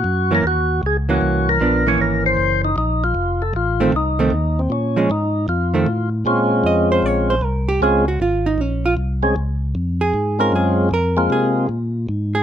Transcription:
X:1
M:4/4
L:1/8
Q:"Swing" 1/4=154
K:Bbm
V:1 name="Tonewheel organ"
G B G2 A G2 B- | B d B c2 E E F- | F =A F2 E3 C | D2 E2 F3 z |
[A,CDF]4- [A,CDF] z3 | [A,CDF] z6 [A,CDA] | z4 z [A,CDF]3 | z [A,B,CF]3 z4 |]
V:2 name="Hollow-body jazz guitar"
z [_F,B,D] z3 [F,B,D]3 | [F,_C=D] [_F,B,_D]4 z3 | z3 [E,=A,C] z [E,A,C] z2 | z [F,A,D] z3 [E,=A,C] z2 |
z2 e c d c B =G | A G F E D F z2 | z3 A2 B A2 | B2 A2 z3 A |]
V:3 name="Tonewheel organ" clef=bass
G,,2 E,,2 D,,2 C,,2 | B,,,2 A,,,2 G,,,2 B,,,2 | F,,,2 =A,,,2 C,,2 E,,2 | B,,2 A,,2 F,,2 =A,,2 |
B,,2 F,,2 B,,,2 C,,2 | D,,2 A,,,2 B,,,2 C,,2 | D,,2 F,,2 A,,2 G,,2 | F,,2 C,2 B,,2 A,,2 |]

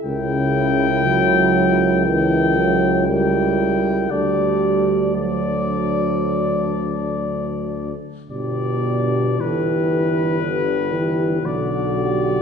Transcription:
X:1
M:4/4
L:1/8
Q:1/4=58
K:G
V:1 name="Cornet"
g4 g2 g2 | d2 d4- d z | d2 B4 d2 |]
V:2 name="French horn section"
^A4 A2 A2 | A2 A4- A z | G2 A B B2 A G |]
V:3 name="Euphonium"
E4 E2 E2 | D2 D4- D z | D2 G2 G2 F2 |]
V:4 name="Trombone" clef=bass
^C,2 F,2 E, F, G,2 | G,2 F,4- F, z | B,,2 E,2 D, E, D,2 |]
V:5 name="Tuba" clef=bass
^C,,8 | D,,6- D,, z | G,,,6 B,,,2 |]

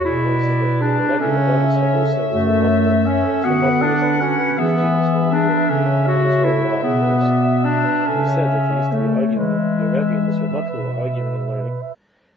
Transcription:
X:1
M:6/8
L:1/16
Q:3/8=53
K:A
V:1 name="Soprano saxophone"
d6 e6- | [K:Emix] e6 f6 | e12- | e8- e2 z2 |
e8- e2 z2 |]
V:2 name="Alto saxophone"
G B d B G B A c e c A c | [K:Emix] F A c e c A F B d B F B | G B e B G B A c e c A c | G B d e d B A c e c A c |
B e B e B e B e B e B e |]
V:3 name="Clarinet"
E4 D2 C4 z2 | [K:Emix] A,4 C2 B,2 D2 C2 | B,4 D2 C2 F2 E2 | B,4 D2 C4 A,2 |
G,6 z6 |]
V:4 name="Bass clarinet" clef=bass
B,,6 C,6 | [K:Emix] F,,6 D,6 | E,6 C,6 | B,,6 C,6 |
E,6 B,,6 |]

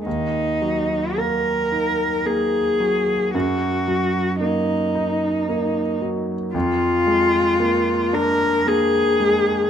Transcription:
X:1
M:3/4
L:1/8
Q:1/4=56
K:Ebm
V:1 name="Cello"
E2 B2 A2 | G2 E3 z | F3 B A2 |]
V:2 name="Grand piano"
E,, G, B, E B, G, | G,, G, B, E B, G, | F,, A, B, =D B, A, |]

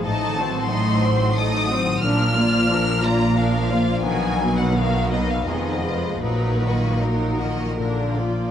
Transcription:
X:1
M:3/4
L:1/16
Q:1/4=86
K:Bbphr
V:1 name="Violin section"
=a4 =c'4 e'4 | f'6 b2 f4 | a3 ^f =f2 ^d f e4 | c4 B6 z2 |]
V:2 name="Violin section"
[=Ae]2 [^F=c]2 [Ae]2 [Fc]2 [Ae]2 [Fc]2 | [=DB]2 [F=d]2 [DB]2 [Fd]2 [DB]2 [Fd]2 | [^F^A]2 [^D=B]2 [FA]2 [DB]2 [E_A]2 [=Fc]2 | [EB]2 [Ge]2 [EB]2 [Ge]2 [=DB]2 [F=d]2 |]
V:3 name="Harp"
(3=A,,2 E,2 ^F,2 (3E2 =c2 ^F2 (3E2 F,2 E,2 | (3B,,2 B,2 F,2 (3=D2 B2 F2 (3D2 F,2 B,2 | (3=B,,2 ^F,2 =B,2 (3^D2 ^A2 =B2 (3=F,,2 C2 [F_A]2 | (3B,,2 G,2 B,2 (3E2 G2 B2 (3B,,2 B,2 [=DF]2 |]
V:4 name="Viola section"
[=A,E]2 =C2 [A,E]2 C2 [A,E]2 C2 | [F,=D]2 [B,F]2 [F,D]2 [B,F]2 [F,D]2 [B,F]2 | [^D,=B,]2 [^F,^A,]2 [D,B,]2 [F,A,]2 [E,C]2 [=F,_A,]2 | [G,E]2 [E,B,]2 [G,E]2 [E,B,]2 [=D,=D]2 [F,B,]2 |]
V:5 name="Cello section" clef=bass
=A,,12 | B,,12 | =B,,8 F,,4 | B,,8- B,,3 z |]
V:6 name="Double bass section" clef=bass
=A,,,12 | B,,,12 | =B,,,8 F,,,4 | B,,,8- B,,,3 z |]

